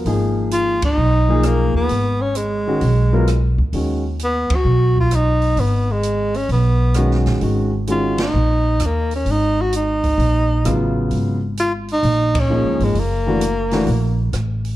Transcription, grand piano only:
X:1
M:4/4
L:1/8
Q:"Swing" 1/4=130
K:G#dor
V:1 name="Grand piano"
[E,A,DG]3 z2 [E,A,DG]3 | z3 [D,G,CF] z [F,B,EA] z2 | [D,G,CF] z6 z | z6 [D,G,CF]2 |
[D,G,CF] z [D,G,CF] z4 z | z6 [C,F,B,E]2- | [C,F,B,E] z4 z [E,A,DG]2 | z [=E,=A,=DF] z [E,A,DF] z4 |]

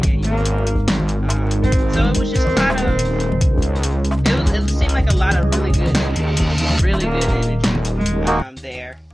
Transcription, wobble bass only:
X:1
M:4/4
L:1/8
Q:"Swing 16ths" 1/4=142
K:Dbdor
V:1 name="Wobble bass" clef=bass
A,,,4 A,,,4- | A,,,2 z2 E,,,4 | D,,4 D,,4- | D,,2 D,,3 E,,3 |
E,,,4 E,,,4 |]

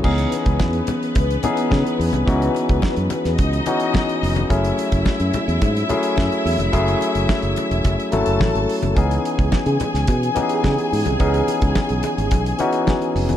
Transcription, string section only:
X:1
M:4/4
L:1/8
Q:1/4=108
K:C#m
V:1 name="String section"
[B,B]8- | [B,B]4 [Dd]4 | [Ee]8- | [Ee]4- [Ee] [Aa]3 |
[Gg]8- | [Gg]8 |]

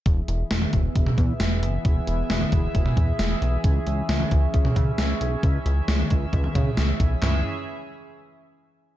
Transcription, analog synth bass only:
X:1
M:4/4
L:1/8
Q:1/4=134
K:C#m
V:1 name="Analog synth bass" clef=bass
E,,, E,,, E,,, E,,, E,,, E,, E,,, F,,, | E,,, E,,, E,,, E,,, E,,, E,, E,,, B,,, | C,, C,, C,, C,, C,, C, C,, B,,, | C,, C,, C,, C,, C,, C, C,, B,,, |
C,, z6 z |]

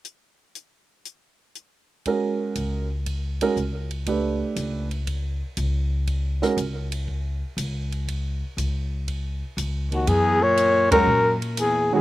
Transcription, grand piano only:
X:1
M:4/4
L:1/8
Q:"Swing" 1/4=120
K:F#
V:1 name="Grand piano"
z8 | [G,CFA]3 z2 [G,CFA] z2 | [=A,=D=GB]3 z4 z | z [G,CFA] z6 |
z8 | [K:F#mix] z3 [G,CFA] z3 [D,G,CF] |]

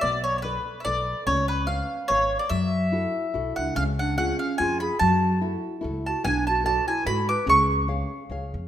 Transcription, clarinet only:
X:1
M:3/4
L:1/8
Q:"Swing" 1/4=145
K:F#m
V:1 name="Clarinet"
z6 | z6 | z4 z D | C D C C ^E G |
F2 z3 F | D F F E F B | G2 z4 |]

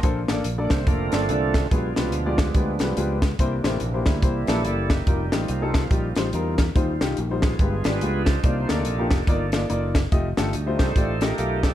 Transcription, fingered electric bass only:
X:1
M:4/4
L:1/8
Q:"Swing" 1/4=143
K:Bb
V:1 name="Fingered electric bass" clef=bass
B,,, A,,, B,,, C,, F,,, G,,, C,,2 | =B,,, C,, D,,2 D,, C,, _D,,2 | C,, A,,, B,,, D,, C,, B,,, _G,,,2 | F,,, A,,, C,,2 B,,, A,,, =E,,2 |
E,, C,, B,,,2 G,,, _A,,, _D,,2 | C,, D,, B,,, F,,, G,,,2 _G,,,2 | F,,, G,,, D,, C,, A,,,2 _C,,2 |]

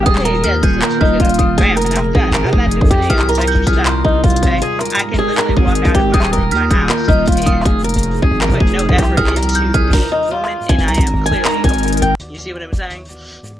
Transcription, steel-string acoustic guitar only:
X:1
M:4/4
L:1/8
Q:1/4=158
K:Fm
V:1 name="Steel-string acoustic guitar"
A B2 A B E F2 | A B2 A B A2 G | A B2 A B E F2 | A B2 A B A2 G |
A B2 A B E F2 | A B2 A B A2 G | A B2 A B E F2 | a b2 a b a2 g |]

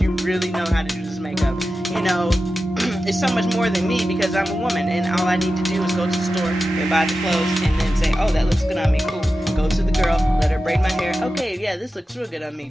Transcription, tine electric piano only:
X:1
M:4/4
L:1/16
Q:"Swing 16ths" 1/4=126
K:Ebm
V:1 name="Tine electric piano"
[G,EF]8- [G,EF]3 [G,EF]4- [G,EF] | [G,EF]8- [G,EF]3 [G,EF]4- [G,EF] | [G,EF]8- [G,EF]3 [G,EF]4- [G,EF] | [G,EF]8- [G,EF]3 z2 [G,EF]3 |
[G,EF]8- [G,EF]3 [G,EF]4- [G,EF] | [F,G,E]8- [F,G,E]3 [G,EF]4- [G,EF] |]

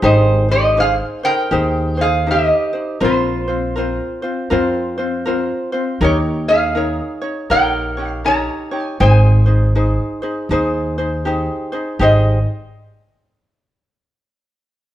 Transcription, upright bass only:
X:1
M:4/4
L:1/8
Q:"Swing" 1/4=80
K:Ab
V:1 name="Upright bass" clef=bass
A,,,4 E,,4 | B,,,4 F,,4 | E,,4 B,,,4 | A,,,4 E,,4 |
A,,, z6 z |]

